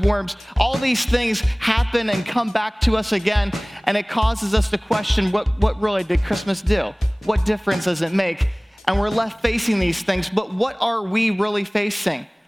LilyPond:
\new DrumStaff \with { instrumentName = "Drums" } \drummode { \time 4/4 \tempo 4 = 86 <hh bd>8 hh16 <bd sn>16 <hc hh sn>8 <hh bd>8 <hh bd>16 sn16 <hh bd>8 <hc hh sn>8 hh8 | <hh bd>8 hh16 bd16 <hc hh sn>8 hh8 <hh bd>8 <hh bd>8 <hc hh sn>16 bd16 hh16 bd16 | <hh bd>8 hh16 <bd sn>16 <hc hh sn>8 <hh bd>8 <hh bd>16 sn16 <hh bd>8 <hc hh sn>8 hh8 | <hh bd>8 hh16 <bd sn>16 <hc hh sn>8 <hh bd>8 <hh bd>8 <hh bd>8 <hc hh sn>16 bd16 hh16 bd16 | }